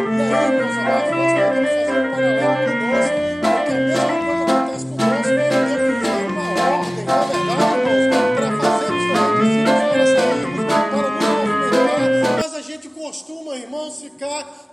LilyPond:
<<
  \new Staff \with { instrumentName = "Clarinet" } { \time 2/4 \tempo 4 = 116 a'8 d''16 c''16 bes'8 c''16 d''16 | e''8 d''16 c''16 d''8 c''16 bes'16 | c''8 d''16 c''16 bes'8 c''16 d''16~ | d''16 r16 e''16 d''16 c''8 d''16 e''16~ |
e''16 r16 c''16 r8. a'16 bes'16 | c''16 d''16 c''16 bes'16 c''16 bes'16 a'16 g'16 | f'4. r8 | f'8 a'16 b'16 c''8 b'8 |
a'16 gis'16 a'8 f'8 gis'8 | a'8 c''16 d''16 c''8 b'16 a'16 | f'16 a'16 gis'8 gis'8 a'8 | gis'8 c''16 d''16 c''8 b'16 a'16 | }
  \new Staff \with { instrumentName = "Accordion" } { \time 2/4 r8 <a c' g'>16 r8. <a c' f'>16 r16 | r8 <g c' e'>16 r8. <g c' e'>16 r16 | r8 <g c' d'>16 r8. <g c' e'>16 r16 | r8 <a c' f'>16 r8. <a c' f'>16 r16 |
r8 <a c' f'>16 r8. <a c' e'>16 r16 | r8 <g c' e'>16 r8. <g c' e'>16 r16 | r8 <a c' f'>16 r8. <a c' f'>16 r16 | r8 <a d' f'>16 r8. <a d' f'>16 r16 |
r8 <a d' f'>16 r8. <a d' f'>16 r16 | r8 <a d' f'>16 r8. <a d' f'>16 r16 | r8 <a d' e'>16 r8. <a d' e'>16 r16 | r8 <gis b e'>16 r8. <gis b d'>16 r16 | }
  \new Staff \with { instrumentName = "Cello" } { \time 2/4 a8 d'16 c'16 bes8. d'16 | e'8 d'16 c'16 d'8 c'8 | c'8 d'8 bes8. d'16~ | d'16 r16 e'16 d'16 c'8 d'16 e'16~ |
e'16 r16 c'16 r8. a16 bes16 | c'16 d'16 c'8 c'16 bes8 g16 | f4. r8 | f8 a16 b16 c'8 b8 |
a16 gis8. f8 gis8 | a8 c'16 d'16 c'8 b8 | f16 a16 gis8 gis4 | gis8 c'16 d'16 c'8 b16 a16 | }
  \new Staff \with { instrumentName = "Upright bass" } { \clef bass \time 2/4 f,,4 b,,4 | c,4 g,4 | c,8 c,8 d,8 e,8 | f,4 c,4 |
f,4 c,4 | c,4 g,4 | f,4 c,8 d,8 | d,4 a,,4 |
d,4 a,,4 | d,4 a,,4 | d,4 ees,4 | e,4 b,,4 | }
  \new DrumStaff \with { instrumentName = "Drums" } \drummode { \time 2/4 r4 r4 | r4 r4 | r4 r4 | bd8 sn8 bd8 sn8 |
bd8 sn8 bd8 sn8 | bd8 sn8 bd8 sn8 | bd16 sn16 sn8 <bd sn>8 sn16 sn16 | <cymc bd>8 sn8 bd8 sn8 |
bd8 sn16 sn16 bd8 sn8 | bd8 sn16 sn16 bd8 sn8 | bd8 sn8 bd8 sn8 | bd8 sn16 sn16 bd8 sn8 | }
>>